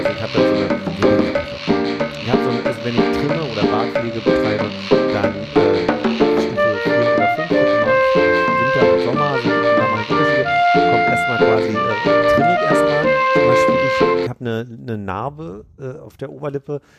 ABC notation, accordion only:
X:1
M:4/4
L:1/8
Q:1/4=185
K:Gm
V:1 name="Accordion"
z8 | z8 | z8 | z8 |
z8 | d B d d f e d2 | c6- c z | d B d d c B d2 |
f6- f z | d B d d f e d2 | c6- c z |]